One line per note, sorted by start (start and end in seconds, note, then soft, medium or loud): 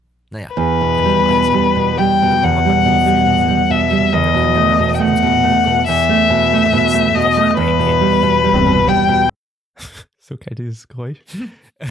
0.55 2.39 E2 soft
0.55 2.00 B4 medium
0.81 1.19 B2 soft
1.05 1.43 G3 soft
1.29 1.67 B2 soft
1.53 1.90 G3 soft
1.76 2.12 B2 soft
1.98 2.35 G3 soft
1.98 2.45 G5 soft
2.22 2.57 B2 soft
2.43 4.09 E2 soft
2.43 3.72 F#5 medium
2.65 2.99 G3 soft
2.86 3.19 B2 soft
3.06 3.40 G3 soft
3.26 3.61 B2 soft
3.48 3.83 G3 soft
3.70 4.05 B2 soft
3.70 4.14 E5 soft
3.91 4.13 G3 soft
4.13 5.84 E2 soft
4.13 4.96 D#5 medium
4.34 4.70 B2 soft
4.56 4.92 A3 soft
4.79 5.14 B2 soft
4.94 5.03 G5 soft
4.99 5.35 A3 soft
4.99 5.88 F#5 medium
5.23 5.58 B2 soft
5.44 5.79 A3 soft
5.66 6.01 B2 soft
5.88 7.53 E2 soft
5.88 7.17 E5 medium
6.09 6.43 A3 soft
6.30 6.64 B2 soft
6.53 6.86 A3 soft
6.72 7.06 B2 soft
6.94 7.27 A3 soft
7.15 7.49 B2 soft
7.15 7.57 D#5 medium
7.37 7.58 A3 soft
7.57 9.28 E2 medium
7.57 8.90 B4 medium
7.79 8.14 B2 soft
8.01 8.36 G3 soft
8.23 8.58 B2 soft
8.44 8.79 G3 soft
8.66 9.01 B2 soft
8.87 9.23 G3 soft
8.87 9.30 G5 medium
9.08 9.29 B2 soft